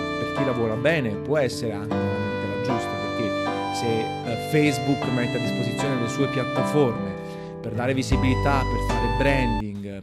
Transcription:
Already playing: nylon-string guitar F2 D3 A3 E4, five-string banjo F3 A3 D4 E4, fiddle D5
0.00 nylon-string guitar D4
0.36 five-string banjo A3 D4 E4, nylon-string guitar A3
0.76 nylon-string guitar D3
1.14 nylon-string guitar A3
1.52 nylon-string guitar D3
1.90 nylon-string guitar G2 F4, five-string banjo D3, fiddle B4
2.30 nylon-string guitar B3
2.69 five-string banjo G3 B3 F4, nylon-string guitar F4, fiddle D5
3.08 nylon-string guitar D4
3.46 five-string banjo G3 B3 F4, nylon-string guitar B3, fiddle G5
3.86 nylon-string guitar D3
4.25 nylon-string guitar B3, fiddle F5
4.65 nylon-string guitar D3
5.02 nylon-string guitar C3 E4, five-string banjo D3, fiddle E5
5.44 nylon-string guitar G3
5.79 five-string banjo G3 C4 E4, nylon-string guitar E4, fiddle D5
6.20 nylon-string guitar D4
6.56 five-string banjo G3 C4 E4, nylon-string guitar G3
6.95 nylon-string guitar E3
7.74 nylon-string guitar A2
8.10 upright bass G1, nylon-string guitar G2 G4, five-string banjo D3, fiddle B5, kick, closed hi-hat
8.51 nylon-string guitar B3, closed hi-hat
8.89 five-string banjo G3 B3 D4, nylon-string guitar G4, fiddle A5, snare, closed hi-hat
9.27 nylon-string guitar D4, closed hi-hat

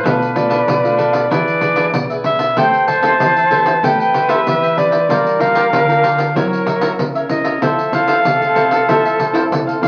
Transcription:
Already playing: clarinet B4
0.03 nylon-string guitar B2 A3 D4 F4, cavaquinho D4 A4 B4 F5, flute B4, pandeiro
0.22 pandeiro
0.35 nylon-string guitar A3 D4 F4, cavaquinho D4 A4 B4 F5, clarinet D5, pandeiro
0.49 cavaquinho D4 A4 B4 F5, pandeiro
0.68 nylon-string guitar B2, pandeiro
0.83 nylon-string guitar A3 D4 F4, cavaquinho A4 B4 F5, pandeiro
0.97 cavaquinho D4 A4 B4 F5, pandeiro
1.12 cavaquinho A4 B4 F5, pandeiro
1.30 nylon-string guitar E3 D4 G#4 B4, cavaquinho D4 G#4 B4 E5, clarinet B4, flute D5, pandeiro
1.48 pandeiro
1.61 cavaquinho D4 G#4 B4 E5, pandeiro
1.76 cavaquinho D4 G#4 B4 E5, nylon-string guitar D4 G#4 B4, pandeiro
1.94 nylon-string guitar B2, pandeiro
2.10 cavaquinho G#4 B4 E5, pandeiro
2.24 nylon-string guitar D4 G#4 B4, clarinet E5, pandeiro
2.39 cavaquinho G#4 B4 E5, pandeiro
2.57 nylon-string guitar A3 C4 G4 B4, cavaquinho A4 C5 E5 G5, flute C5, clarinet G5, pandeiro
2.73 pandeiro
2.88 cavaquinho A4 C5 E5 G5, clarinet A5, pandeiro
3.02 nylon-string guitar C4 G4, cavaquinho A4 C5 E5 G5, pandeiro
3.20 nylon-string guitar E3, pandeiro
3.36 cavaquinho C5 E5 G5, pandeiro
3.51 nylon-string guitar C4 G4 B4, cavaquinho A4 C5 E5 G5, pandeiro
3.66 cavaquinho C5 E5 G5, pandeiro
3.83 nylon-string guitar A3 C4 G4 B4, cavaquinho A4 E5 G5, flute B4, clarinet G5, pandeiro
4.00 clarinet G5, pandeiro
4.14 cavaquinho A4 C5 E5 G5, pandeiro
4.28 nylon-string guitar C4 G4 B4, cavaquinho A4 C5 E5 G5, clarinet E5, pandeiro
4.46 nylon-string guitar E3, clarinet E5, pandeiro
4.62 cavaquinho E5 G5, pandeiro
4.77 nylon-string guitar C4 G4 B4, clarinet D5, pandeiro
4.91 cavaquinho C5 E5 G5, pandeiro
5.09 nylon-string guitar G3 D4 F4 A#4, cavaquinho F4 A#4 D5 G5, flute A#4, pandeiro
5.26 pandeiro
5.39 nylon-string guitar D4 F4 A#4, cavaquinho F4 A#4 D5 G5, clarinet F5, pandeiro
5.54 cavaquinho F4 A#4 D5 G5, pandeiro
5.72 nylon-string guitar D3, pandeiro
5.88 nylon-string guitar D4 F4 A#4, cavaquinho A#4 D5 G5, pandeiro
6.02 cavaquinho F4 A#4 D5 G5, pandeiro
6.18 cavaquinho A#4 D5 G5, pandeiro
6.35 nylon-string guitar F#3 C4 E4 A#4, cavaquinho F#4 A#4 C#5 E5, flute A#4, clarinet C#5, pandeiro
6.53 pandeiro
6.66 cavaquinho F#4 A#4 C#5 E5, pandeiro
6.81 nylon-string guitar C4 E4 A#4, cavaquinho F#4 A#4 C#5 E5, pandeiro
6.99 nylon-string guitar C#3, pandeiro
7.15 cavaquinho A#4 C#5 E5, pandeiro
7.29 nylon-string guitar C4 E4 A#4, clarinet D#5, pandeiro
7.44 cavaquinho A#4 C#5 E5, pandeiro
7.62 nylon-string guitar F3 C4 E4 A4, cavaquinho A4 C5, flute A4, clarinet E5, pandeiro
7.79 pandeiro
7.92 nylon-string guitar C4 E4 A4, cavaquinho E4 A4 C5 F5, clarinet F5, pandeiro
8.07 cavaquinho E4 A4 C5 F5, pandeiro
8.25 nylon-string guitar C3, pandeiro
8.41 nylon-string guitar C4 A4, cavaquinho A4 C5 F5, pandeiro
8.55 cavaquinho E4 A4 C5 F5, pandeiro
8.70 cavaquinho A4 C5 F5, pandeiro
8.87 nylon-string guitar F3 C4 E4 A4, cavaquinho A4 C5 F5, clarinet E5, pandeiro
9.05 clarinet E5, pandeiro
9.18 cavaquinho E4 A4 C5 F5, pandeiro
9.33 nylon-string guitar C4 E4 A4, cavaquinho E4 A4 C5 F5, pandeiro
9.51 nylon-string guitar C3, pandeiro
9.67 cavaquinho A4 C5 F5, pandeiro
9.81 nylon-string guitar C4 E4 A4, clarinet F5, pandeiro

